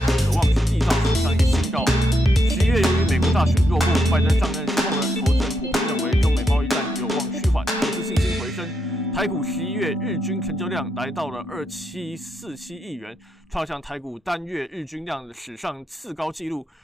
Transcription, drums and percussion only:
0.08 snare loud
0.08 shaker soft
0.18 closed hi-hat medium
0.18 open hi-hat medium
0.32 shaker medium
0.42 kick loud
0.42 closed hi-hat medium
0.56 snare soft
0.67 closed hi-hat medium
0.81 snare soft
0.91 snare loud
0.91 clap loud
0.91 closed hi-hat medium
1.05 snare soft
1.15 open hi-hat medium
1.39 kick loud
1.39 closed hi-hat medium
1.53 snare soft
1.64 closed hi-hat medium
1.87 snare loud
1.87 clap loud
1.87 closed hi-hat medium
2.02 closed hi-hat soft
2.12 closed hi-hat medium
2.26 kick medium
2.36 kick loud
2.36 closed hi-hat medium
2.50 closed hi-hat soft
2.60 kick medium
2.60 closed hi-hat medium
2.84 snare loud
2.84 clap loud
2.84 closed hi-hat medium
3.09 closed hi-hat medium
3.23 snare medium
3.57 kick medium
3.57 closed hi-hat medium
3.81 clap loud
3.81 closed hi-hat medium
3.95 snare loud
4.06 closed hi-hat medium
4.30 kick loud
4.30 closed hi-hat medium
4.44 snare soft
4.54 closed hi-hat medium
4.68 snare soft
4.78 snare loud
4.78 clap loud
4.78 closed hi-hat medium
4.92 snare soft
5.02 open hi-hat medium
5.26 kick loud
5.26 closed hi-hat medium
5.40 snare soft
5.51 closed hi-hat medium
5.75 snare loud
5.75 clap loud
5.75 closed hi-hat medium
5.88 closed hi-hat soft
5.99 closed hi-hat medium
6.13 kick medium
6.23 kick loud
6.23 closed hi-hat medium
6.37 closed hi-hat soft
6.47 kick medium
6.47 closed hi-hat medium
6.71 snare loud
6.71 clap loud
6.71 closed hi-hat medium
6.96 closed hi-hat medium
7.10 snare medium
7.20 closed hi-hat medium
7.44 kick medium
7.44 closed hi-hat medium
7.68 clap loud
7.68 closed hi-hat medium
7.82 snare loud
7.93 closed hi-hat medium
8.16 kick medium
8.16 floor tom loud
8.16 crash medium

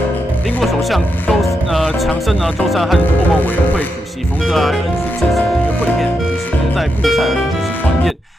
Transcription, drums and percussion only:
0.14 short guiro medium
0.29 bombo low medium
0.29 cowbell medium
0.29 high conga soft
0.29 long guiro medium
0.62 bombo rim medium
0.62 cowbell medium
0.62 high conga medium
0.62 short guiro medium
0.79 short guiro medium
0.95 bombo low medium
0.95 bombo rim medium
0.95 cowbell medium
0.95 high conga soft
0.95 low conga medium
0.95 long guiro medium
1.28 bombo low medium
1.28 bombo rim medium
1.28 cowbell medium
1.28 high conga medium
1.28 low conga medium
1.28 short guiro medium
1.45 short guiro medium
1.61 bombo low medium
1.61 cowbell medium
1.61 high conga soft
1.61 low conga medium
1.61 long guiro medium
1.94 bombo rim medium
1.94 cowbell medium
1.94 high conga medium
1.94 short guiro medium
2.10 short guiro medium
2.26 bombo low medium
2.26 cowbell medium
2.26 high conga soft
2.26 low conga medium
2.26 long guiro medium
2.59 bombo rim medium
2.59 cowbell medium
2.59 high conga medium
2.59 low timbale medium
2.59 short guiro medium
2.76 short guiro medium
2.92 bombo low loud
2.92 low conga loud
2.92 high timbale medium
2.92 long guiro loud
3.08 bombo low loud
3.08 low conga loud
3.08 high timbale loud
3.08 long guiro medium
3.25 bombo low medium
3.25 low conga loud
3.25 high timbale medium
3.25 long guiro loud
3.58 bombo low loud
3.58 low conga medium
3.58 high timbale medium
3.58 long guiro loud
4.23 bombo low medium
4.23 high conga soft
4.23 low conga medium
4.23 long guiro medium
4.56 bombo rim medium
4.56 high conga medium
4.56 short guiro medium
4.73 short guiro medium
4.89 high conga soft
4.89 low conga medium
4.89 long guiro medium
5.05 high conga medium
5.21 bombo low medium
5.21 bombo rim medium
5.21 high conga medium
5.21 low conga medium
5.21 short guiro medium
5.38 bombo rim medium
5.38 short guiro medium
5.54 bombo low medium
5.54 high conga soft
5.54 long guiro medium
5.71 high conga medium
5.87 bombo rim medium
5.87 high conga loud
5.87 short guiro medium
6.04 short guiro medium
6.20 high conga soft
6.20 low conga medium
6.20 long guiro medium
6.53 bombo low medium
6.53 bombo rim medium
6.53 high conga medium
6.53 low conga medium
6.53 short guiro medium
6.70 short guiro medium
6.86 bombo low medium
6.86 high conga soft
6.86 long guiro medium
7.18 bombo rim medium
7.18 high conga medium
7.18 short guiro medium
7.35 short guiro medium
7.51 high conga soft
7.51 low conga medium
7.51 long guiro medium
7.68 high conga medium
7.84 bombo low medium
7.84 bombo rim medium
7.84 high conga medium
7.84 low conga medium
7.84 short guiro medium
8.01 short guiro medium

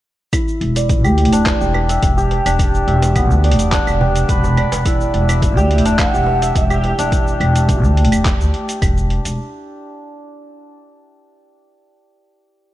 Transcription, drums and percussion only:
0.33 kick medium
0.33 closed hi-hat medium
0.33 cabasa medium
0.33 claves medium
0.48 cabasa soft
0.61 closed hi-hat soft
0.76 closed hi-hat soft
0.76 cabasa medium
0.89 kick loud
0.89 closed hi-hat medium
0.89 cabasa soft
1.04 cabasa soft
1.04 claves medium
1.18 closed hi-hat soft
1.25 closed hi-hat soft
1.33 closed hi-hat soft
1.33 cabasa medium
1.46 kick loud
1.46 clap medium
1.46 closed hi-hat soft
1.46 darbuka ka medium
1.46 cabasa soft
1.61 cabasa soft
1.74 darbuka ka medium
1.74 claves medium
1.89 closed hi-hat soft
1.89 cabasa medium
2.03 kick loud
2.03 closed hi-hat medium
2.03 cabasa medium
2.18 cabasa soft
2.31 closed hi-hat soft
2.31 darbuka ka soft
2.46 closed hi-hat soft
2.46 cabasa medium
2.46 claves medium
2.59 kick medium
2.59 closed hi-hat medium
2.59 cabasa medium
2.75 cabasa soft
2.88 closed hi-hat soft
3.02 closed hi-hat soft
3.02 darbuka ka soft
3.02 cabasa medium
3.16 kick loud
3.16 closed hi-hat medium
3.16 cabasa medium
3.16 claves medium
3.31 cabasa soft
3.44 closed hi-hat soft
3.52 closed hi-hat medium
3.59 closed hi-hat soft
3.59 cabasa medium
3.72 kick loud
3.72 clap medium
3.72 closed hi-hat soft
3.72 cabasa medium
3.87 darbuka ka soft
3.87 cabasa soft
3.87 claves medium
4.01 darbuka ka medium
4.01 darbuka dum medium
4.16 closed hi-hat soft
4.16 cabasa medium
4.29 kick loud
4.29 closed hi-hat medium
4.29 cabasa medium
4.44 darbuka ka medium
4.44 darbuka dum medium
4.44 cabasa soft
4.57 closed hi-hat soft
4.57 claves medium
4.72 closed hi-hat soft
4.72 darbuka tek medium
4.72 cabasa medium
4.86 kick loud
4.86 closed hi-hat medium
4.86 cabasa medium
5.01 cabasa soft
5.14 closed hi-hat soft
5.29 closed hi-hat soft
5.29 cabasa medium
5.29 claves medium
5.42 kick loud
5.42 closed hi-hat soft
5.42 cabasa medium
5.58 cabasa soft
5.71 closed hi-hat soft
5.78 closed hi-hat soft
5.86 closed hi-hat soft
5.86 cabasa medium
5.99 kick loud
5.99 clap medium
5.99 closed hi-hat soft
5.99 darbuka ka medium
5.99 cabasa medium
5.99 claves medium
6.14 cabasa soft
6.26 darbuka ka medium
6.42 closed hi-hat soft
6.42 cabasa medium
6.55 kick loud
6.55 closed hi-hat medium
6.55 cabasa medium
6.70 cabasa soft
6.70 claves medium
6.84 closed hi-hat soft
6.84 darbuka ka soft
6.99 closed hi-hat soft
6.99 cabasa medium
7.12 kick loud
7.12 closed hi-hat medium
7.12 cabasa medium
7.27 cabasa soft
7.41 closed hi-hat soft
7.41 claves medium
7.56 closed hi-hat soft
7.56 cabasa medium
7.69 kick loud
7.69 closed hi-hat soft
7.69 cabasa medium
7.84 cabasa soft
7.97 closed hi-hat soft
8.05 closed hi-hat soft
8.12 closed hi-hat soft
8.12 cabasa medium
8.12 claves medium
8.25 kick loud
8.25 clap medium
8.25 closed hi-hat soft
8.25 cabasa medium
8.41 cabasa soft
8.54 closed hi-hat soft
8.69 closed hi-hat soft
8.69 cabasa medium
8.82 kick loud
8.82 closed hi-hat medium
8.82 cabasa medium
8.82 claves medium
8.97 cabasa soft
9.10 closed hi-hat soft
9.25 closed hi-hat soft
9.25 cabasa medium

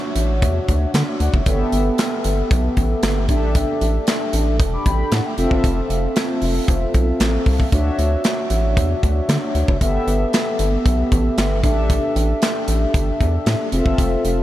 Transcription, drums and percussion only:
0.16 closed hi-hat medium
0.42 kick loud
0.42 closed hi-hat medium
0.69 kick medium
0.69 closed hi-hat medium
0.94 snare loud
0.94 clap medium
0.94 closed hi-hat medium
1.20 closed hi-hat medium
1.34 kick medium
1.46 kick loud
1.46 closed hi-hat medium
1.72 closed hi-hat medium
1.98 snare loud
1.98 clap medium
1.98 closed hi-hat medium
2.24 closed hi-hat medium
2.51 kick loud
2.51 closed hi-hat medium
2.77 kick medium
2.77 closed hi-hat medium
3.03 snare loud
3.03 clap medium
3.03 closed hi-hat medium
3.29 kick medium
3.29 closed hi-hat medium
3.55 kick loud
3.55 closed hi-hat medium
3.81 closed hi-hat medium
4.07 snare loud
4.07 clap medium
4.07 closed hi-hat medium
4.33 closed hi-hat medium
4.60 kick loud
4.60 closed hi-hat medium
4.86 kick medium
4.86 closed hi-hat medium
5.12 snare loud
5.12 clap medium
5.12 closed hi-hat medium
5.38 closed hi-hat medium
5.51 kick medium
5.64 kick loud
5.64 closed hi-hat medium
5.90 closed hi-hat medium
6.16 snare loud
6.16 clap medium
6.16 closed hi-hat medium
6.42 open hi-hat medium
6.68 kick loud
6.68 closed hi-hat medium
6.94 kick medium
6.94 closed hi-hat medium
7.20 snare loud
7.20 clap medium
7.20 closed hi-hat medium
7.46 kick medium
7.46 open hi-hat medium
7.60 kick medium
7.72 kick loud
7.72 closed hi-hat medium
7.99 closed hi-hat medium
8.24 snare loud
8.24 clap medium
8.24 closed hi-hat medium
8.50 closed hi-hat medium
8.77 kick loud
8.77 closed hi-hat medium
9.03 kick medium
9.03 closed hi-hat medium
9.29 snare loud
9.29 clap medium
9.29 closed hi-hat medium
9.55 closed hi-hat medium
9.68 kick loud
9.81 kick loud
9.81 closed hi-hat medium
10.08 closed hi-hat medium
10.33 snare loud
10.33 clap medium
10.33 closed hi-hat medium
10.59 closed hi-hat medium
10.86 kick loud
10.86 closed hi-hat medium
11.12 kick medium
11.12 closed hi-hat medium
11.38 snare loud
11.38 clap medium
11.38 closed hi-hat medium
11.63 kick medium
11.63 closed hi-hat medium
11.90 kick loud
11.90 closed hi-hat medium
12.16 closed hi-hat medium
12.42 snare loud
12.42 clap medium
12.42 closed hi-hat medium
12.68 closed hi-hat medium
12.94 kick loud
12.94 closed hi-hat medium
13.21 kick medium
13.21 closed hi-hat medium
13.46 snare loud
13.46 clap medium
13.46 closed hi-hat medium
13.72 closed hi-hat medium
13.86 kick medium
13.98 kick loud
13.98 closed hi-hat medium
14.25 closed hi-hat medium

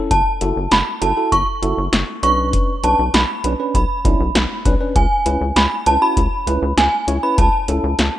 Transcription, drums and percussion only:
0.11 kick loud
0.11 closed hi-hat medium
0.41 closed hi-hat medium
0.71 snare loud
0.71 closed hi-hat medium
1.02 closed hi-hat medium
1.32 kick medium
1.32 closed hi-hat medium
1.63 closed hi-hat medium
1.93 snare loud
1.93 closed hi-hat medium
2.23 closed hi-hat medium
2.53 kick loud
2.53 closed hi-hat medium
2.84 closed hi-hat medium
3.14 snare loud
3.14 closed hi-hat medium
3.44 closed hi-hat medium
3.75 kick medium
3.75 closed hi-hat medium
4.05 kick loud
4.05 closed hi-hat medium
4.35 snare loud
4.35 closed hi-hat medium
4.65 kick loud
4.65 closed hi-hat medium
4.96 kick loud
4.96 closed hi-hat medium
5.26 closed hi-hat medium
5.56 snare loud
5.56 closed hi-hat medium
5.86 closed hi-hat medium
6.17 kick medium
6.17 closed hi-hat medium
6.47 closed hi-hat medium
6.78 snare loud
6.78 closed hi-hat medium
7.08 closed hi-hat medium
7.38 kick loud
7.38 closed hi-hat medium
7.68 closed hi-hat medium
7.99 snare loud
7.99 closed hi-hat medium

